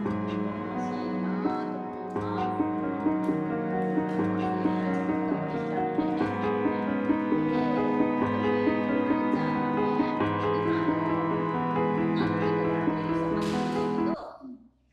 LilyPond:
<<
  \new Staff \with { instrumentName = "Analog synth pad" } { \time 3/4 \key gis \minor \tempo 4 = 90 <fis dis' gis'>2. | <fis dis' ais'>2.~ | <fis dis' ais'>2. | <gis dis' b'>2.~ |
<gis dis' b'>2. | <gis e' b'>2.~ | <gis e' b'>2. | }
  \new Staff \with { instrumentName = "Upright piano" } { \time 3/4 \key gis \minor gis,4 b4 <dis' fis'>4 | \tuplet 3/2 { gis,8 fis'8 dis'8 cis'8 dis'8 dis8 ais8 fis'8 dis'8 } | \tuplet 3/2 { gis,8 fis'8 dis'8 cis'8 dis'8 dis8 ais8 fis'8 dis'8 } | \tuplet 3/2 { gis,8 gis'8 dis'8 cis'8 dis'8 dis8 b8 gis'8 dis'8 } |
\tuplet 3/2 { gis,8 gis'8 dis'8 cis'8 dis'8 dis8 b8 gis'8 dis'8 } | \tuplet 3/2 { gis,8 gis'8 e'8 dis'8 e'8 gis8 b8 gis'8 e'8 } | \tuplet 3/2 { gis,8 gis'8 e'8 dis'8 e'8 gis8 b8 gis'8 e'8 } | }
  \new Staff \with { instrumentName = "Cello" } { \clef bass \time 3/4 \key gis \minor fis2~ fis8 r8 | fis2.~ | fis2. | b2.~ |
b2. | e2.~ | e2. | }
>>